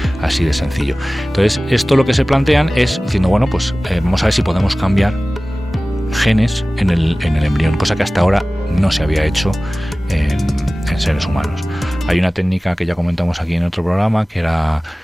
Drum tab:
HH |--------------------------------|--------------------------------|--------------------------------|x-x-x-x-x-x-xxxxx-x-x---x-x-xxxx|
SD |--------r---------------r-------|--------r---------------r-------|--------r---------------r-------|--------r---------------r-------|
BD |o---------------------o---o-----|o-----------o-o-o---o-------o---|----------------------o-----o---|--------------o-o---o-------o---|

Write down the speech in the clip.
así de sencillo. Entonces, esto lo que se plantean es diciendo, bueno, pues eh, vamos a ver si podemos cambiar genes en el, en el embrión, cosa que hasta ahora no se había hecho en seres humanos. Hay una técnica que ya comentamos aquí en otro programa, que era